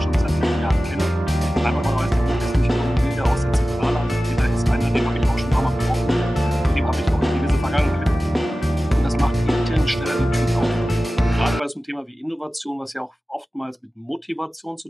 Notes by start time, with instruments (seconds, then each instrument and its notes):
Already playing: picked electric bass D#2, clean electric guitar D#3 F3 D4 G4, tine electric piano G3 D#4 F4 C#5 D5
0.13 clean electric guitar D4, kick, closed hi-hat
0.28 picked electric bass D#2, closed hi-hat
0.41 clean electric guitar G4, snare
0.70 clean electric guitar D4, kick, closed hi-hat
0.84 closed hi-hat
0.98 picked electric bass F2, clean electric guitar F3, tine electric piano G3 D#4 F4 D5, closed hi-hat
1.27 picked electric bass D#2, clean electric guitar G4, closed hi-hat
1.41 closed hi-hat
1.55 picked electric bass D#2, clean electric guitar D4, snare
1.83 picked electric bass A1, clean electric guitar G4, closed hi-hat
1.98 closed hi-hat
2.11 picked electric bass A#1, clean electric guitar A#2 A4, tine electric piano A#3 F4 A4 D5, kick, closed hi-hat
2.25 snare, closed hi-hat
2.40 clean electric guitar D4, closed hi-hat
2.54 picked electric bass A#1, kick, closed hi-hat
2.69 clean electric guitar A4, snare
2.83 closed hi-hat
2.97 clean electric guitar D4, kick, closed hi-hat
3.10 closed hi-hat
3.24 picked electric bass C2, clean electric guitar F3, tine electric piano A#3 F4 A4 D5, kick, closed hi-hat
3.53 picked electric bass A#1, clean electric guitar A4, kick, closed hi-hat
3.67 closed hi-hat
3.82 picked electric bass A#1, clean electric guitar D4, snare
4.09 picked electric bass A1, clean electric guitar A4, closed hi-hat
4.24 closed hi-hat
4.37 picked electric bass A#1, clean electric guitar A#2 A4, tine electric piano A#3 F4 A4 D5, kick, closed hi-hat
4.51 closed hi-hat
4.65 clean electric guitar D4, kick, closed hi-hat
4.80 picked electric bass A#1, closed hi-hat
4.95 clean electric guitar A4, snare
5.22 clean electric guitar D4, kick, closed hi-hat
5.37 closed hi-hat
5.51 picked electric bass C2, clean electric guitar F3, tine electric piano A#3 F4 A4 D5, kick, closed hi-hat
5.67 closed hi-hat
5.79 picked electric bass A#1, clean electric guitar A4, closed hi-hat
5.94 closed hi-hat
6.08 picked electric bass A#1, clean electric guitar D4, snare
6.23 tine electric piano C5 F5
6.36 picked electric bass D2, clean electric guitar A4, tine electric piano D5 A5, closed hi-hat
6.51 tine electric piano C5 F5, closed hi-hat
6.64 picked electric bass D#2, clean electric guitar D#3 G4, tine electric piano G3 D#4 F4 D5, kick, closed hi-hat
6.92 clean electric guitar D4, closed hi-hat
7.07 picked electric bass D#2, kick, closed hi-hat
7.21 clean electric guitar G4, snare
7.50 clean electric guitar D4, kick, closed hi-hat
7.63 closed hi-hat
7.77 picked electric bass F2, clean electric guitar F3, tine electric piano G3 D#4 F4 D5, kick, closed hi-hat
8.06 picked electric bass D#2, clean electric guitar G4, kick, closed hi-hat
8.20 closed hi-hat
8.35 clean electric guitar D4, snare
8.62 picked electric bass D#2, clean electric guitar G4, closed hi-hat
8.77 closed hi-hat
8.90 picked electric bass A#1, clean electric guitar A#2 A4, tine electric piano A#3 F4 A4 D5, kick, closed hi-hat
9.19 clean electric guitar D4, kick, closed hi-hat
9.34 picked electric bass A#1, closed hi-hat
9.48 clean electric guitar A4, snare
9.76 clean electric guitar D4, kick, closed hi-hat
9.90 closed hi-hat
10.04 clean electric guitar F3, tine electric piano A#3 F4 A4 D5, closed hi-hat
10.19 picked electric bass C2
10.32 picked electric bass A#1, clean electric guitar A4, closed hi-hat
10.47 picked electric bass A#1, closed hi-hat
10.60 picked electric bass A1, clean electric guitar D4, snare
10.89 picked electric bass A1, clean electric guitar A4, closed hi-hat
11.04 closed hi-hat
11.17 picked electric bass A#1, clean electric guitar A#2 A4, tine electric piano A#3 F4 A4 D5, kick, crash
11.32 closed hi-hat
11.46 clean electric guitar D4, closed hi-hat